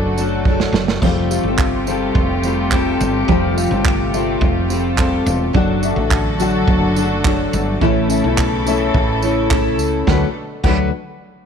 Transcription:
Already playing: fretless electric bass F#1, string section D3 F#3 A3 F#4 A4, steel-string acoustic guitar F#3 D4 F#4 A4
0.16 steel-string acoustic guitar F#3 D4 F#4 A4, tambourine
0.45 steel-string acoustic guitar F#3 D4 F#4 A4, kick
0.60 snare
0.73 fretless electric bass F#1, snare
0.88 snare
1.02 fretless electric bass F1, string section C3 G3 F4 G4, steel-string acoustic guitar F3 G3 C4 F4 A4, upright piano C4 G4 A4 F5, kick, splash
1.29 upright piano C4 G4 A4 F5, tambourine
1.43 fretless electric bass G1, steel-string acoustic guitar F4 A4
1.48 steel-string acoustic guitar C4
1.58 kick, clap
1.86 steel-string acoustic guitar G3 C4 F4 A4, upright piano C4 G4 A4 F5, tambourine
2.15 fretless electric bass F1, kick
2.43 steel-string acoustic guitar G3 C4 F4 A4, tambourine
2.70 steel-string acoustic guitar G3 C4 F4 A4, kick, clap
3.01 fretless electric bass G1, tambourine
3.27 fretless electric bass F1, steel-string acoustic guitar F3 G3 C4 F4 A4, upright piano C4 G4 A4 C5, string section F4, kick
3.55 upright piano C4 G4 A4 F5, tambourine
3.70 fretless electric bass G1, steel-string acoustic guitar C4 F4 A4
3.85 kick, clap
4.11 steel-string acoustic guitar G3 C4 F4 A4, upright piano C4 G4 A4 E5, tambourine
4.41 fretless electric bass F1, kick
4.68 steel-string acoustic guitar G3 C4 F4 A4, tambourine
4.97 steel-string acoustic guitar G3 C4 F4 A4, upright piano A5, kick, clap
5.26 fretless electric bass E1, upright piano F5, tambourine
5.53 fretless electric bass F#1, steel-string acoustic guitar F#3 D4 F#4 A4, string section A3 A4, upright piano D4 F#4 A4 F#5, kick
5.57 string section D3 F#3 F#4
5.82 upright piano D4 F#4 A4 E5, tambourine
5.96 fretless electric bass A1, steel-string acoustic guitar D4 F#4 A4
6.11 kick, clap
6.38 steel-string acoustic guitar F#3 D4 F#4 A4, upright piano D4 F#4 A4 F#5, tambourine
6.67 fretless electric bass F#1, kick
6.95 steel-string acoustic guitar F#3 D4 F#4 A4, tambourine
7.23 steel-string acoustic guitar F#3 D4 F#4 A4, kick, clap
7.53 fretless electric bass G1, tambourine
7.80 fretless electric bass A1, steel-string acoustic guitar A2 E3 A3 C#4 E4 A4, string section C#3 E3 E4 A4, upright piano C#4 E4 A4 E5, kick
8.08 upright piano C#4 E4 A4 E5, tambourine
8.24 fretless electric bass B1, steel-string acoustic guitar A3 C#4 E4 A4
8.38 kick, clap
8.65 steel-string acoustic guitar A3 C#4 E4 A4, upright piano C#4 E4 A4 E5, tambourine
8.94 fretless electric bass A1, kick
9.22 steel-string acoustic guitar A3 C#4 E4 A4, tambourine
9.51 steel-string acoustic guitar A3 C#4 E4 A4, kick, clap
9.78 fretless electric bass C#2, tambourine
10.07 fretless electric bass D2, string section B2 F#3 A3 D4 A4, steel-string acoustic guitar D3 F#3 A3 F#4 B4, upright piano D4 B4 F#5, kick, snare
10.64 fretless electric bass D2, steel-string acoustic guitar D3 F#3 A3 F#4 B4, upright piano D4 B4 F#5, kick, crash

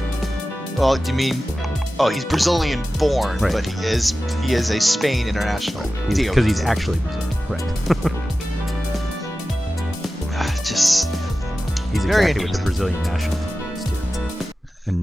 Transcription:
Already playing: analog synth bass A1, analog synth pad E3 G3 B3 D4, lead electric guitar D5
0.12 horn section D4 F#4 G4 D5, closed hi-hat
0.23 lead electric guitar D5, snare, closed hi-hat
0.40 closed hi-hat
0.50 horn section D4 F#4 G4 B4
0.66 closed hi-hat
0.77 horn section D4 F#4 G4 B4, kick, closed hi-hat
0.93 analog synth bass E2
1.04 horn section D4 F#4 G4 B4, shaker
1.21 cross-stick, closed hi-hat
1.31 snare, closed hi-hat
1.48 wobble bass D2, closed hi-hat
1.58 horn section D4 F#4 G4 B4, lead electric guitar E5
1.75 lead electric guitar E5, kick, closed hi-hat
1.86 closed hi-hat
2.03 horn section D4 F#4 G4 B4, lead electric guitar B4
2.14 shaker
2.30 analog synth bass E2, horn section D4 F#4 G4 D5, lead electric guitar B4, closed hi-hat
2.40 snare, closed hi-hat
2.57 analog synth bass E1, kick, closed hi-hat
2.68 horn section D4 F#4 G4 B4
2.84 closed hi-hat
2.94 analog synth bass B1, analog synth pad A3 B3 D#4, horn section D#4 F#4 A4 B4, kick, closed hi-hat
3.12 analog synth bass B1
3.22 horn section D#4 F#4 A4 B4, shaker
3.39 analog synth bass B1, cross-stick, closed hi-hat
3.50 snare, closed hi-hat
3.66 wobble bass F#2, closed hi-hat
3.77 horn section D#4 F#4 A4 B4
3.93 analog synth bass D#2, kick, closed hi-hat
4.04 closed hi-hat
4.21 horn section D#4 F#4 A4 B4
4.31 cross-stick, shaker
4.48 horn section D#4 F#4 A4 D#5, closed hi-hat
4.58 snare, closed hi-hat
4.86 horn section D#4 F#4 A4 B4
5.02 closed hi-hat
5.13 horn section D#4 F#4 A4 B4, kick, closed hi-hat
5.30 analog synth bass B1
5.41 horn section D#4 F#4 A4 B4, shaker
5.57 cross-stick, closed hi-hat
5.68 snare, closed hi-hat
5.84 wobble bass A1, closed hi-hat
5.95 horn section D#4 F#4 A4 B4
6.12 wobble bass D#2, kick, closed hi-hat
6.23 closed hi-hat
6.39 horn section D#4 F#4 A4 B4
6.49 shaker
6.67 closed hi-hat
6.76 snare, closed hi-hat
6.93 analog synth bass B1, kick, closed hi-hat
7.04 horn section D#4 F#4 A4 D#5
7.21 closed hi-hat
7.31 analog synth bass E1, analog synth pad E3 G3 D4, horn section D4 F#4 G4 B4, kick, closed hi-hat
7.48 analog synth bass E2
7.59 horn section D4 F#4 G4 B4, shaker
7.75 analog synth bass E1, cross-stick, closed hi-hat
7.86 snare, closed hi-hat
8.02 wobble bass B1, closed hi-hat
8.13 horn section D4 F#4 G4 B4
8.30 analog synth bass A1, kick, closed hi-hat
8.40 lead electric guitar A4, closed hi-hat
8.57 horn section D4 F#4 G4 B4
8.68 lead electric guitar D5, cross-stick, shaker
8.84 horn section D4 F#4 G4 D5, closed hi-hat
8.94 lead electric guitar D5, snare, closed hi-hat
9.11 closed hi-hat
9.23 horn section D4 F#4 G4 B4
9.39 closed hi-hat
9.50 horn section D4 F#4 G4 B4, lead electric guitar E5, kick, closed hi-hat
9.66 analog synth bass E2
9.77 horn section D4 F#4 G4 B4, shaker
9.93 closed hi-hat
10.04 snare, closed hi-hat
10.21 wobble bass D2, closed hi-hat
10.32 horn section D4 F#4 G4 B4
10.48 lead electric guitar D5, kick, closed hi-hat
10.58 lead electric guitar D5, closed hi-hat
10.75 horn section D4 F#4 G4 B4, lead electric guitar E5
10.86 shaker
11.02 analog synth bass E2, horn section D4 F#4 G4 D5, closed hi-hat
11.13 snare, closed hi-hat
11.30 analog synth bass E1, kick, closed hi-hat
11.41 horn section D4 F#4 G4 B4
11.58 closed hi-hat
11.68 analog synth bass B1, analog synth pad A3 D#4, horn section D#4 F#4 A4 B4, kick, closed hi-hat
11.85 analog synth bass B1
11.95 horn section D#4 F#4 A4 B4, shaker
12.11 analog synth bass B1, cross-stick, closed hi-hat
12.22 snare, closed hi-hat
12.39 wobble bass F#2, closed hi-hat
12.50 horn section D#4 F#4 A4 B4
12.66 analog synth bass D#2, kick, closed hi-hat
12.76 closed hi-hat
12.93 horn section D#4 F#4 A4 B4
13.04 cross-stick, shaker
13.21 horn section D#4 F#4 A4 D#5, closed hi-hat
13.31 snare, closed hi-hat
13.48 closed hi-hat
13.59 horn section D#4 F#4 A4 B4
13.75 closed hi-hat
13.81 closed hi-hat
13.86 horn section D#4 F#4 A4 B4, kick, closed hi-hat
13.94 closed hi-hat
14.03 analog synth bass B1
14.13 horn section D#4 F#4 A4 B4, shaker
14.29 cross-stick, closed hi-hat
14.40 snare, closed hi-hat

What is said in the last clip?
Well, do you mean? Oh, he's Brazilian born, Right. but he is he is a Spain international. Because he's Costa. actually Brazilian, right? just He's exactly what the. Brazilian national team needs too, and